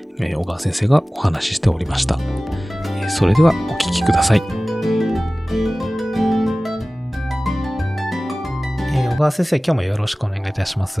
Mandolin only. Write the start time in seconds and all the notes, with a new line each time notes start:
2.70 E5
2.84 F5
3.02 G5
3.17 A5
3.35 C6
3.50 B5
3.68 A5
3.83 B5
4.01 G5
4.17 D5
4.34 B4
4.50 C5
4.67 B4
4.83 A4
5.00 G4
5.15 A4
5.48 D5
5.65 B4
5.80 C5
5.99 B4
6.13 G4
6.32 A4
6.46 C5
6.65 E5
7.13 G5
7.31 B5
7.46 C6
7.64 A5
7.79 G5
7.98 A5
8.12 B5
8.30 D6
8.45 C6
8.63 B5
8.78 A5
8.96 G#5
9.11 G5